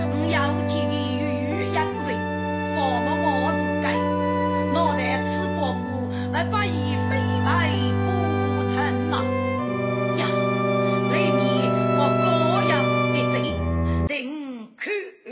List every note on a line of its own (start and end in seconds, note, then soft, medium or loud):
0.00 1.96 G2 soft
0.00 2.00 B3 soft
0.04 1.52 D4 soft
0.04 1.53 D5 soft
1.50 1.99 G4 soft
1.50 1.98 G5 soft
1.98 5.84 F#2 soft
1.98 5.83 D4 soft
1.98 3.95 A4 medium
1.98 3.96 A5 medium
3.94 4.91 B4 soft
3.94 4.89 B5 medium
4.87 5.83 A4 soft
4.87 5.82 A5 medium
5.83 9.65 G2 soft
5.83 9.69 B3 soft
6.77 7.74 A4 soft
6.77 7.75 A5 medium
7.73 9.19 G4 soft
7.73 9.19 G5 medium
9.17 9.64 C5 medium
9.17 9.69 C6 medium
9.65 13.51 B2 medium
9.65 13.56 G3 soft
9.65 11.60 D5 soft
9.65 11.59 D6 medium
11.58 12.57 E5 medium
11.58 12.59 E6 medium
12.56 13.55 D5 medium
12.56 13.56 D6 medium
13.54 14.07 E2 medium
14.02 14.07 G3 soft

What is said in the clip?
要几个玉养人。佛母母是该，脑袋吃包谷，还把一非为不成吗？呀，里面我各有一贼，等看